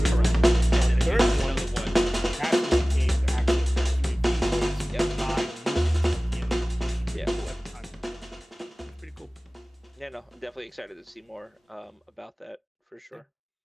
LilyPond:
<<
  \new Staff \with { instrumentName = "Sub bass" } { \clef bass \time 4/4 \key bes \dorian \tempo 4 = 158 bes,,2~ bes,,8. aes,,8. f,,8~ | f,,2 r4 des,4 | c,2~ c,8. bes,,8. g,,8~ | g,,2 r4 ees,4 |
bes,,2~ bes,,8. aes,,8. f,,8~ | f,,2 r4 des,4 | c,2~ c,8. bes,,8. g,,8~ | g,,2 r4 ees,4 | }
  \new DrumStaff \with { instrumentName = "Drums" } \drummode { \time 4/4 <hh bd>8 <hh bd>16 bd16 <hh sn>16 sn16 hh16 sn16 hh8 <hh bd>8 <hho sn>16 sn16 <hh sn>8 | <hh bd>16 hh16 <hh bd>16 bd16 <hh sn>16 sn16 <hh sn>16 sn16 hh16 sn16 <hh sn>16 sn16 <hh sn>16 bd16 hh16 hh16 | <hh bd>8 <hh bd>16 bd16 <hh sn>16 sn16 hh16 sn16 hh8 <hh bd>8 <hho sn>16 sn16 <hh sn>16 <hh sn>16 | <hh sn>16 hh16 <hh bd>16 bd16 <hh sn>16 sn16 <hh sn>16 sn16 <hh sn>16 sn16 hh16 <hh sn>16 <hho sn>16 sn16 <hh sn>16 <hho sn>16 |
<hh bd>8 <hh bd>16 bd16 <hh sn>16 sn16 hh16 sn16 hh8 <hh bd>8 <hho sn>16 sn16 <hh sn>8 | <hh bd>16 hh16 <hh bd>16 bd16 <hh sn>16 sn16 <hh sn>16 sn16 hh16 sn16 <hh sn>16 sn16 <hh sn>16 bd16 hh16 hh16 | <hh bd>8 <hh bd>16 bd16 <hh sn>16 sn16 hh16 sn16 hh8 <hh bd>8 <hho sn>16 sn16 <hh sn>8 | <hh bd>16 hh16 <hh bd>16 bd16 <hh sn>16 sn16 hh16 sn16 <hh sn>16 <hh sn>16 <hh sn>16 sn16 <hh sn>32 <hh sn>32 <hh sn>16 hh16 hh16 | }
>>